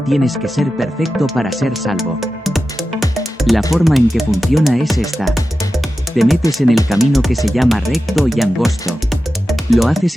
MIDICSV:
0, 0, Header, 1, 5, 480
1, 0, Start_track
1, 0, Tempo, 468750
1, 697, Time_signature, 4, 2, 24, 8
1, 10257, End_track
2, 0, Start_track
2, 0, Title_t, "Ambient pad"
2, 0, Program_c, 0, 92
2, 0, Note_on_c, 0, 57, 81
2, 0, Note_on_c, 0, 69, 75
2, 0, Note_on_c, 0, 76, 86
2, 0, Note_on_c, 0, 84, 86
2, 2617, Note_off_c, 0, 57, 0
2, 2617, Note_off_c, 0, 69, 0
2, 2617, Note_off_c, 0, 84, 0
2, 2618, Note_off_c, 0, 76, 0
2, 10257, End_track
3, 0, Start_track
3, 0, Title_t, "Synth arpeggio sound"
3, 0, Program_c, 1, 84
3, 216, Note_on_c, 1, 52, 81
3, 272, Note_off_c, 1, 52, 0
3, 359, Note_on_c, 1, 57, 94
3, 385, Note_off_c, 1, 57, 0
3, 599, Note_on_c, 1, 57, 74
3, 637, Note_off_c, 1, 57, 0
3, 838, Note_on_c, 1, 50, 98
3, 865, Note_off_c, 1, 50, 0
3, 1079, Note_on_c, 1, 52, 74
3, 1118, Note_off_c, 1, 52, 0
3, 1176, Note_on_c, 1, 57, 99
3, 1214, Note_off_c, 1, 57, 0
3, 1415, Note_on_c, 1, 57, 70
3, 1472, Note_off_c, 1, 57, 0
3, 1657, Note_on_c, 1, 50, 103
3, 1694, Note_off_c, 1, 50, 0
3, 2038, Note_on_c, 1, 57, 77
3, 2059, Note_off_c, 1, 57, 0
3, 2278, Note_on_c, 1, 57, 97
3, 2299, Note_off_c, 1, 57, 0
3, 2519, Note_on_c, 1, 50, 73
3, 2545, Note_off_c, 1, 50, 0
3, 2617, Note_on_c, 1, 50, 102
3, 2654, Note_off_c, 1, 50, 0
3, 2856, Note_on_c, 1, 52, 77
3, 2912, Note_off_c, 1, 52, 0
3, 2999, Note_on_c, 1, 57, 103
3, 3025, Note_off_c, 1, 57, 0
3, 3238, Note_on_c, 1, 57, 78
3, 3277, Note_off_c, 1, 57, 0
3, 3479, Note_on_c, 1, 50, 105
3, 3505, Note_off_c, 1, 50, 0
3, 3719, Note_on_c, 1, 52, 76
3, 3757, Note_off_c, 1, 52, 0
3, 3817, Note_on_c, 1, 57, 101
3, 3854, Note_off_c, 1, 57, 0
3, 4056, Note_on_c, 1, 57, 86
3, 4112, Note_off_c, 1, 57, 0
3, 4297, Note_on_c, 1, 50, 101
3, 4334, Note_off_c, 1, 50, 0
3, 4536, Note_on_c, 1, 52, 84
3, 4592, Note_off_c, 1, 52, 0
3, 4679, Note_on_c, 1, 57, 104
3, 4705, Note_off_c, 1, 57, 0
3, 4920, Note_on_c, 1, 57, 78
3, 4958, Note_off_c, 1, 57, 0
3, 5158, Note_on_c, 1, 50, 104
3, 5185, Note_off_c, 1, 50, 0
3, 5398, Note_on_c, 1, 52, 79
3, 5437, Note_off_c, 1, 52, 0
3, 5497, Note_on_c, 1, 57, 107
3, 5534, Note_off_c, 1, 57, 0
3, 5736, Note_on_c, 1, 57, 77
3, 5792, Note_off_c, 1, 57, 0
3, 5976, Note_on_c, 1, 50, 108
3, 6014, Note_off_c, 1, 50, 0
3, 6216, Note_on_c, 1, 52, 77
3, 6272, Note_off_c, 1, 52, 0
3, 6359, Note_on_c, 1, 57, 103
3, 6385, Note_off_c, 1, 57, 0
3, 6599, Note_on_c, 1, 57, 77
3, 6638, Note_off_c, 1, 57, 0
3, 6840, Note_on_c, 1, 50, 103
3, 6865, Note_off_c, 1, 50, 0
3, 7079, Note_on_c, 1, 52, 78
3, 7118, Note_off_c, 1, 52, 0
3, 7177, Note_on_c, 1, 57, 100
3, 7214, Note_off_c, 1, 57, 0
3, 7417, Note_on_c, 1, 57, 87
3, 7473, Note_off_c, 1, 57, 0
3, 7657, Note_on_c, 1, 50, 101
3, 7694, Note_off_c, 1, 50, 0
3, 7897, Note_on_c, 1, 52, 85
3, 7953, Note_off_c, 1, 52, 0
3, 8040, Note_on_c, 1, 57, 100
3, 8065, Note_off_c, 1, 57, 0
3, 8280, Note_on_c, 1, 57, 81
3, 8318, Note_off_c, 1, 57, 0
3, 8519, Note_on_c, 1, 50, 104
3, 8545, Note_off_c, 1, 50, 0
3, 8760, Note_on_c, 1, 52, 77
3, 8798, Note_off_c, 1, 52, 0
3, 8857, Note_on_c, 1, 57, 102
3, 8894, Note_off_c, 1, 57, 0
3, 9098, Note_on_c, 1, 57, 74
3, 9153, Note_off_c, 1, 57, 0
3, 9337, Note_on_c, 1, 50, 108
3, 9374, Note_off_c, 1, 50, 0
3, 9719, Note_on_c, 1, 57, 80
3, 9739, Note_off_c, 1, 57, 0
3, 9960, Note_on_c, 1, 57, 103
3, 9981, Note_off_c, 1, 57, 0
3, 10200, Note_on_c, 1, 50, 80
3, 10225, Note_off_c, 1, 50, 0
3, 10257, End_track
4, 0, Start_track
4, 0, Title_t, "FM bass"
4, 0, Program_c, 2, 39
4, 2618, Note_on_c, 2, 38, 100
4, 2709, Note_off_c, 2, 38, 0
4, 3480, Note_on_c, 2, 33, 93
4, 3618, Note_off_c, 2, 33, 0
4, 3720, Note_on_c, 2, 38, 97
4, 3858, Note_off_c, 2, 38, 0
4, 3960, Note_on_c, 2, 38, 104
4, 4482, Note_off_c, 2, 38, 0
4, 4537, Note_on_c, 2, 38, 99
4, 4629, Note_off_c, 2, 38, 0
4, 5401, Note_on_c, 2, 33, 97
4, 5538, Note_off_c, 2, 33, 0
4, 5642, Note_on_c, 2, 38, 97
4, 5703, Note_off_c, 2, 38, 0
4, 5739, Note_on_c, 2, 43, 91
4, 5830, Note_off_c, 2, 43, 0
4, 5882, Note_on_c, 2, 38, 103
4, 6019, Note_off_c, 2, 38, 0
4, 6122, Note_on_c, 2, 36, 106
4, 6183, Note_off_c, 2, 36, 0
4, 6457, Note_on_c, 2, 38, 99
4, 6549, Note_off_c, 2, 38, 0
4, 7321, Note_on_c, 2, 33, 97
4, 7459, Note_off_c, 2, 33, 0
4, 7562, Note_on_c, 2, 38, 97
4, 7699, Note_off_c, 2, 38, 0
4, 7800, Note_on_c, 2, 38, 100
4, 8322, Note_off_c, 2, 38, 0
4, 8378, Note_on_c, 2, 38, 98
4, 8469, Note_off_c, 2, 38, 0
4, 9241, Note_on_c, 2, 33, 96
4, 9379, Note_off_c, 2, 33, 0
4, 9482, Note_on_c, 2, 38, 97
4, 9543, Note_off_c, 2, 38, 0
4, 9579, Note_on_c, 2, 43, 90
4, 9670, Note_off_c, 2, 43, 0
4, 9722, Note_on_c, 2, 38, 105
4, 9859, Note_off_c, 2, 38, 0
4, 9961, Note_on_c, 2, 36, 99
4, 10023, Note_off_c, 2, 36, 0
4, 10059, Note_on_c, 2, 41, 85
4, 10150, Note_off_c, 2, 41, 0
4, 10257, End_track
5, 0, Start_track
5, 0, Title_t, "Drums"
5, 119, Note_on_c, 9, 61, 42
5, 120, Note_on_c, 9, 42, 46
5, 221, Note_off_c, 9, 61, 0
5, 223, Note_off_c, 9, 42, 0
5, 360, Note_on_c, 9, 42, 27
5, 457, Note_on_c, 9, 61, 44
5, 462, Note_off_c, 9, 42, 0
5, 559, Note_off_c, 9, 61, 0
5, 599, Note_on_c, 9, 64, 85
5, 600, Note_on_c, 9, 42, 46
5, 702, Note_off_c, 9, 42, 0
5, 702, Note_off_c, 9, 64, 0
5, 840, Note_on_c, 9, 60, 56
5, 840, Note_on_c, 9, 61, 41
5, 841, Note_on_c, 9, 42, 26
5, 942, Note_off_c, 9, 60, 0
5, 942, Note_off_c, 9, 61, 0
5, 943, Note_off_c, 9, 42, 0
5, 1081, Note_on_c, 9, 42, 46
5, 1177, Note_on_c, 9, 61, 43
5, 1177, Note_on_c, 9, 64, 85
5, 1183, Note_off_c, 9, 42, 0
5, 1279, Note_off_c, 9, 61, 0
5, 1279, Note_off_c, 9, 64, 0
5, 1320, Note_on_c, 9, 42, 38
5, 1423, Note_off_c, 9, 42, 0
5, 1560, Note_on_c, 9, 61, 42
5, 1561, Note_on_c, 9, 42, 46
5, 1662, Note_off_c, 9, 61, 0
5, 1663, Note_off_c, 9, 42, 0
5, 1801, Note_on_c, 9, 42, 36
5, 1897, Note_on_c, 9, 61, 43
5, 1903, Note_off_c, 9, 42, 0
5, 1999, Note_off_c, 9, 61, 0
5, 2041, Note_on_c, 9, 42, 46
5, 2143, Note_off_c, 9, 42, 0
5, 2280, Note_on_c, 9, 42, 26
5, 2280, Note_on_c, 9, 61, 42
5, 2382, Note_off_c, 9, 61, 0
5, 2383, Note_off_c, 9, 42, 0
5, 2519, Note_on_c, 9, 64, 82
5, 2520, Note_on_c, 9, 42, 44
5, 2616, Note_off_c, 9, 42, 0
5, 2616, Note_on_c, 9, 42, 88
5, 2617, Note_off_c, 9, 42, 0
5, 2617, Note_on_c, 9, 36, 115
5, 2617, Note_on_c, 9, 42, 65
5, 2617, Note_on_c, 9, 60, 42
5, 2621, Note_off_c, 9, 64, 0
5, 2719, Note_off_c, 9, 60, 0
5, 2720, Note_off_c, 9, 36, 0
5, 2720, Note_off_c, 9, 42, 0
5, 2755, Note_on_c, 9, 38, 41
5, 2760, Note_on_c, 9, 42, 32
5, 2854, Note_off_c, 9, 42, 0
5, 2854, Note_on_c, 9, 42, 64
5, 2856, Note_off_c, 9, 42, 0
5, 2856, Note_on_c, 9, 42, 96
5, 2857, Note_off_c, 9, 38, 0
5, 2857, Note_on_c, 9, 61, 46
5, 2959, Note_off_c, 9, 42, 0
5, 2959, Note_off_c, 9, 61, 0
5, 3097, Note_on_c, 9, 42, 70
5, 3098, Note_on_c, 9, 36, 114
5, 3099, Note_off_c, 9, 42, 0
5, 3099, Note_on_c, 9, 42, 82
5, 3100, Note_on_c, 9, 38, 111
5, 3200, Note_off_c, 9, 36, 0
5, 3201, Note_off_c, 9, 42, 0
5, 3202, Note_off_c, 9, 38, 0
5, 3240, Note_on_c, 9, 38, 36
5, 3240, Note_on_c, 9, 42, 31
5, 3240, Note_on_c, 9, 60, 83
5, 3335, Note_off_c, 9, 38, 0
5, 3335, Note_on_c, 9, 38, 43
5, 3337, Note_off_c, 9, 42, 0
5, 3337, Note_on_c, 9, 42, 93
5, 3342, Note_off_c, 9, 42, 0
5, 3342, Note_off_c, 9, 60, 0
5, 3342, Note_on_c, 9, 42, 70
5, 3437, Note_off_c, 9, 38, 0
5, 3444, Note_off_c, 9, 42, 0
5, 3479, Note_on_c, 9, 42, 43
5, 3480, Note_on_c, 9, 61, 45
5, 3575, Note_off_c, 9, 42, 0
5, 3575, Note_on_c, 9, 42, 97
5, 3576, Note_off_c, 9, 42, 0
5, 3576, Note_on_c, 9, 42, 68
5, 3578, Note_on_c, 9, 36, 116
5, 3583, Note_off_c, 9, 61, 0
5, 3679, Note_off_c, 9, 42, 0
5, 3680, Note_off_c, 9, 36, 0
5, 3720, Note_on_c, 9, 42, 31
5, 3720, Note_on_c, 9, 60, 41
5, 3725, Note_on_c, 9, 38, 55
5, 3817, Note_off_c, 9, 42, 0
5, 3817, Note_on_c, 9, 42, 97
5, 3822, Note_off_c, 9, 60, 0
5, 3827, Note_off_c, 9, 38, 0
5, 3919, Note_off_c, 9, 42, 0
5, 3960, Note_on_c, 9, 36, 61
5, 3960, Note_on_c, 9, 42, 30
5, 4053, Note_on_c, 9, 38, 110
5, 4057, Note_off_c, 9, 36, 0
5, 4057, Note_on_c, 9, 36, 122
5, 4057, Note_on_c, 9, 61, 45
5, 4058, Note_off_c, 9, 42, 0
5, 4058, Note_on_c, 9, 26, 111
5, 4058, Note_on_c, 9, 42, 67
5, 4156, Note_off_c, 9, 38, 0
5, 4160, Note_off_c, 9, 26, 0
5, 4160, Note_off_c, 9, 36, 0
5, 4160, Note_off_c, 9, 42, 0
5, 4160, Note_off_c, 9, 61, 0
5, 4201, Note_on_c, 9, 42, 44
5, 4214, Note_off_c, 9, 42, 0
5, 4214, Note_on_c, 9, 42, 44
5, 4297, Note_on_c, 9, 60, 81
5, 4298, Note_off_c, 9, 42, 0
5, 4298, Note_on_c, 9, 42, 95
5, 4299, Note_off_c, 9, 42, 0
5, 4299, Note_on_c, 9, 42, 66
5, 4400, Note_off_c, 9, 60, 0
5, 4401, Note_off_c, 9, 42, 0
5, 4437, Note_on_c, 9, 42, 44
5, 4439, Note_on_c, 9, 64, 97
5, 4441, Note_off_c, 9, 42, 0
5, 4441, Note_on_c, 9, 42, 29
5, 4537, Note_off_c, 9, 42, 0
5, 4537, Note_on_c, 9, 42, 91
5, 4538, Note_off_c, 9, 42, 0
5, 4538, Note_on_c, 9, 36, 122
5, 4538, Note_on_c, 9, 42, 64
5, 4542, Note_off_c, 9, 64, 0
5, 4640, Note_off_c, 9, 36, 0
5, 4641, Note_off_c, 9, 42, 0
5, 4679, Note_on_c, 9, 61, 47
5, 4681, Note_on_c, 9, 42, 31
5, 4773, Note_off_c, 9, 42, 0
5, 4773, Note_on_c, 9, 42, 68
5, 4776, Note_on_c, 9, 60, 41
5, 4777, Note_off_c, 9, 42, 0
5, 4777, Note_on_c, 9, 42, 96
5, 4782, Note_off_c, 9, 61, 0
5, 4879, Note_off_c, 9, 60, 0
5, 4880, Note_off_c, 9, 42, 0
5, 5013, Note_on_c, 9, 42, 83
5, 5014, Note_on_c, 9, 38, 105
5, 5016, Note_on_c, 9, 64, 101
5, 5018, Note_off_c, 9, 42, 0
5, 5018, Note_on_c, 9, 36, 122
5, 5018, Note_on_c, 9, 42, 65
5, 5117, Note_off_c, 9, 38, 0
5, 5119, Note_off_c, 9, 64, 0
5, 5120, Note_off_c, 9, 36, 0
5, 5120, Note_off_c, 9, 42, 0
5, 5161, Note_on_c, 9, 42, 31
5, 5164, Note_on_c, 9, 38, 59
5, 5257, Note_off_c, 9, 42, 0
5, 5257, Note_on_c, 9, 42, 68
5, 5257, Note_on_c, 9, 61, 45
5, 5258, Note_off_c, 9, 42, 0
5, 5258, Note_on_c, 9, 42, 95
5, 5267, Note_off_c, 9, 38, 0
5, 5359, Note_off_c, 9, 61, 0
5, 5360, Note_off_c, 9, 42, 0
5, 5399, Note_on_c, 9, 60, 78
5, 5401, Note_on_c, 9, 42, 42
5, 5497, Note_off_c, 9, 42, 0
5, 5497, Note_on_c, 9, 42, 89
5, 5498, Note_off_c, 9, 42, 0
5, 5498, Note_on_c, 9, 36, 127
5, 5498, Note_on_c, 9, 42, 63
5, 5501, Note_off_c, 9, 60, 0
5, 5506, Note_on_c, 9, 38, 98
5, 5600, Note_off_c, 9, 36, 0
5, 5600, Note_off_c, 9, 42, 0
5, 5608, Note_off_c, 9, 38, 0
5, 5641, Note_on_c, 9, 42, 30
5, 5731, Note_off_c, 9, 42, 0
5, 5731, Note_on_c, 9, 42, 78
5, 5737, Note_on_c, 9, 38, 100
5, 5738, Note_off_c, 9, 42, 0
5, 5738, Note_on_c, 9, 42, 98
5, 5840, Note_off_c, 9, 38, 0
5, 5840, Note_off_c, 9, 42, 0
5, 5880, Note_on_c, 9, 60, 39
5, 5880, Note_on_c, 9, 61, 46
5, 5881, Note_on_c, 9, 42, 30
5, 5977, Note_off_c, 9, 42, 0
5, 5977, Note_on_c, 9, 26, 112
5, 5977, Note_on_c, 9, 42, 67
5, 5978, Note_on_c, 9, 36, 124
5, 5982, Note_off_c, 9, 60, 0
5, 5982, Note_off_c, 9, 61, 0
5, 5982, Note_on_c, 9, 38, 110
5, 5985, Note_off_c, 9, 42, 0
5, 5985, Note_on_c, 9, 42, 82
5, 6079, Note_off_c, 9, 26, 0
5, 6080, Note_off_c, 9, 36, 0
5, 6084, Note_off_c, 9, 38, 0
5, 6087, Note_off_c, 9, 42, 0
5, 6121, Note_on_c, 9, 42, 44
5, 6218, Note_off_c, 9, 42, 0
5, 6218, Note_on_c, 9, 42, 99
5, 6221, Note_off_c, 9, 42, 0
5, 6221, Note_on_c, 9, 42, 68
5, 6323, Note_off_c, 9, 42, 0
5, 6360, Note_on_c, 9, 42, 30
5, 6360, Note_on_c, 9, 64, 98
5, 6457, Note_on_c, 9, 36, 124
5, 6457, Note_on_c, 9, 60, 79
5, 6457, Note_on_c, 9, 61, 48
5, 6458, Note_off_c, 9, 42, 0
5, 6458, Note_on_c, 9, 42, 62
5, 6462, Note_off_c, 9, 42, 0
5, 6462, Note_off_c, 9, 64, 0
5, 6462, Note_on_c, 9, 42, 96
5, 6559, Note_off_c, 9, 60, 0
5, 6559, Note_off_c, 9, 61, 0
5, 6560, Note_off_c, 9, 36, 0
5, 6565, Note_off_c, 9, 42, 0
5, 6600, Note_on_c, 9, 38, 46
5, 6601, Note_on_c, 9, 42, 30
5, 6697, Note_off_c, 9, 42, 0
5, 6697, Note_on_c, 9, 42, 98
5, 6701, Note_off_c, 9, 42, 0
5, 6701, Note_on_c, 9, 42, 73
5, 6702, Note_off_c, 9, 38, 0
5, 6804, Note_off_c, 9, 42, 0
5, 6936, Note_on_c, 9, 38, 127
5, 6937, Note_on_c, 9, 42, 81
5, 6938, Note_off_c, 9, 42, 0
5, 6938, Note_on_c, 9, 36, 127
5, 6938, Note_on_c, 9, 42, 63
5, 6938, Note_on_c, 9, 60, 38
5, 7039, Note_off_c, 9, 38, 0
5, 7040, Note_off_c, 9, 36, 0
5, 7040, Note_off_c, 9, 60, 0
5, 7041, Note_off_c, 9, 42, 0
5, 7080, Note_on_c, 9, 61, 48
5, 7082, Note_on_c, 9, 42, 30
5, 7083, Note_on_c, 9, 38, 40
5, 7174, Note_off_c, 9, 42, 0
5, 7174, Note_on_c, 9, 42, 71
5, 7177, Note_off_c, 9, 38, 0
5, 7177, Note_off_c, 9, 42, 0
5, 7177, Note_on_c, 9, 38, 45
5, 7177, Note_on_c, 9, 42, 95
5, 7182, Note_off_c, 9, 61, 0
5, 7279, Note_off_c, 9, 38, 0
5, 7280, Note_off_c, 9, 42, 0
5, 7321, Note_on_c, 9, 42, 40
5, 7414, Note_off_c, 9, 42, 0
5, 7414, Note_on_c, 9, 42, 86
5, 7418, Note_off_c, 9, 42, 0
5, 7418, Note_on_c, 9, 36, 125
5, 7418, Note_on_c, 9, 42, 63
5, 7520, Note_off_c, 9, 36, 0
5, 7521, Note_off_c, 9, 42, 0
5, 7560, Note_on_c, 9, 60, 81
5, 7561, Note_on_c, 9, 38, 54
5, 7561, Note_on_c, 9, 42, 29
5, 7657, Note_on_c, 9, 61, 48
5, 7658, Note_off_c, 9, 42, 0
5, 7658, Note_on_c, 9, 42, 100
5, 7661, Note_off_c, 9, 42, 0
5, 7661, Note_on_c, 9, 42, 67
5, 7662, Note_off_c, 9, 60, 0
5, 7663, Note_off_c, 9, 38, 0
5, 7759, Note_off_c, 9, 61, 0
5, 7763, Note_off_c, 9, 42, 0
5, 7801, Note_on_c, 9, 36, 65
5, 7801, Note_on_c, 9, 42, 28
5, 7898, Note_off_c, 9, 36, 0
5, 7898, Note_off_c, 9, 42, 0
5, 7898, Note_on_c, 9, 26, 106
5, 7898, Note_on_c, 9, 36, 127
5, 7898, Note_on_c, 9, 42, 62
5, 7899, Note_off_c, 9, 42, 0
5, 7899, Note_on_c, 9, 42, 87
5, 7900, Note_on_c, 9, 38, 116
5, 8000, Note_off_c, 9, 26, 0
5, 8001, Note_off_c, 9, 36, 0
5, 8001, Note_off_c, 9, 42, 0
5, 8002, Note_off_c, 9, 38, 0
5, 8036, Note_on_c, 9, 42, 50
5, 8040, Note_on_c, 9, 60, 40
5, 8041, Note_off_c, 9, 42, 0
5, 8041, Note_on_c, 9, 42, 43
5, 8134, Note_off_c, 9, 42, 0
5, 8134, Note_on_c, 9, 42, 70
5, 8138, Note_off_c, 9, 42, 0
5, 8138, Note_on_c, 9, 42, 101
5, 8142, Note_off_c, 9, 60, 0
5, 8240, Note_off_c, 9, 42, 0
5, 8277, Note_on_c, 9, 42, 44
5, 8279, Note_on_c, 9, 61, 47
5, 8279, Note_on_c, 9, 64, 94
5, 8280, Note_off_c, 9, 42, 0
5, 8280, Note_on_c, 9, 42, 29
5, 8376, Note_off_c, 9, 42, 0
5, 8376, Note_on_c, 9, 42, 88
5, 8378, Note_off_c, 9, 42, 0
5, 8378, Note_on_c, 9, 36, 122
5, 8378, Note_on_c, 9, 42, 62
5, 8382, Note_off_c, 9, 61, 0
5, 8382, Note_off_c, 9, 64, 0
5, 8480, Note_off_c, 9, 36, 0
5, 8480, Note_off_c, 9, 42, 0
5, 8521, Note_on_c, 9, 42, 29
5, 8616, Note_on_c, 9, 60, 77
5, 8618, Note_off_c, 9, 42, 0
5, 8618, Note_on_c, 9, 42, 100
5, 8621, Note_off_c, 9, 42, 0
5, 8621, Note_on_c, 9, 42, 66
5, 8719, Note_off_c, 9, 60, 0
5, 8723, Note_off_c, 9, 42, 0
5, 8857, Note_on_c, 9, 61, 49
5, 8857, Note_on_c, 9, 64, 94
5, 8858, Note_on_c, 9, 36, 125
5, 8858, Note_on_c, 9, 42, 62
5, 8860, Note_on_c, 9, 38, 114
5, 8865, Note_off_c, 9, 42, 0
5, 8865, Note_on_c, 9, 42, 86
5, 8959, Note_off_c, 9, 61, 0
5, 8959, Note_off_c, 9, 64, 0
5, 8960, Note_off_c, 9, 36, 0
5, 8962, Note_off_c, 9, 38, 0
5, 8967, Note_off_c, 9, 42, 0
5, 9000, Note_on_c, 9, 42, 28
5, 9008, Note_on_c, 9, 38, 55
5, 9097, Note_off_c, 9, 42, 0
5, 9097, Note_on_c, 9, 42, 94
5, 9098, Note_on_c, 9, 60, 37
5, 9103, Note_off_c, 9, 42, 0
5, 9103, Note_on_c, 9, 42, 67
5, 9110, Note_off_c, 9, 38, 0
5, 9201, Note_off_c, 9, 60, 0
5, 9206, Note_off_c, 9, 42, 0
5, 9240, Note_on_c, 9, 42, 42
5, 9338, Note_off_c, 9, 42, 0
5, 9338, Note_on_c, 9, 36, 125
5, 9338, Note_on_c, 9, 42, 61
5, 9343, Note_off_c, 9, 42, 0
5, 9343, Note_on_c, 9, 42, 87
5, 9440, Note_off_c, 9, 36, 0
5, 9445, Note_off_c, 9, 42, 0
5, 9480, Note_on_c, 9, 42, 28
5, 9480, Note_on_c, 9, 61, 46
5, 9571, Note_off_c, 9, 42, 0
5, 9571, Note_on_c, 9, 42, 63
5, 9578, Note_off_c, 9, 42, 0
5, 9578, Note_on_c, 9, 42, 97
5, 9583, Note_off_c, 9, 61, 0
5, 9680, Note_off_c, 9, 42, 0
5, 9720, Note_on_c, 9, 42, 27
5, 9720, Note_on_c, 9, 60, 73
5, 9812, Note_on_c, 9, 38, 117
5, 9817, Note_off_c, 9, 42, 0
5, 9817, Note_on_c, 9, 26, 105
5, 9817, Note_on_c, 9, 42, 60
5, 9818, Note_on_c, 9, 36, 125
5, 9820, Note_off_c, 9, 42, 0
5, 9820, Note_on_c, 9, 42, 79
5, 9822, Note_off_c, 9, 60, 0
5, 9915, Note_off_c, 9, 38, 0
5, 9919, Note_off_c, 9, 26, 0
5, 9920, Note_off_c, 9, 36, 0
5, 9922, Note_off_c, 9, 42, 0
5, 9960, Note_on_c, 9, 42, 41
5, 10056, Note_off_c, 9, 42, 0
5, 10056, Note_on_c, 9, 42, 72
5, 10057, Note_off_c, 9, 42, 0
5, 10057, Note_on_c, 9, 42, 97
5, 10057, Note_on_c, 9, 61, 48
5, 10159, Note_off_c, 9, 42, 0
5, 10160, Note_off_c, 9, 61, 0
5, 10200, Note_on_c, 9, 42, 27
5, 10201, Note_on_c, 9, 60, 38
5, 10201, Note_on_c, 9, 64, 92
5, 10257, Note_off_c, 9, 42, 0
5, 10257, Note_off_c, 9, 60, 0
5, 10257, Note_off_c, 9, 64, 0
5, 10257, End_track
0, 0, End_of_file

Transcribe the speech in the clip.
tienes que ser perfecto para ser salvo. La forma en que funciona es esta. Te metes en el camino que se llama recto y angosto. Lo haces